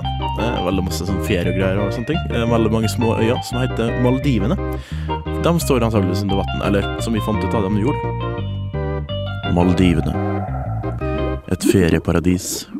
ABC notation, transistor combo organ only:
X:1
M:4/4
L:1/8
Q:1/4=172
K:Cdor
V:1 name="Transistor combo organ"
z [EGd] [EGc] z2 [EGc] [EGc] z | z [DFB] [DFB] z2 [DFB] [DFB] z | z [DG=B] [DGB] z2 [DGB] [DGB] z | z [EGc] [EGc] z2 [EGc] [EGc] z |
z2 [EGc] z3 [EGc] [EGc] | z2 [DFB] z3 [DFB] [DFB] | z2 [DG=B] z3 [DGB] [DGB] | z2 [EGc] z3 [EGc] [EGe] |
[EGc] z6 z |]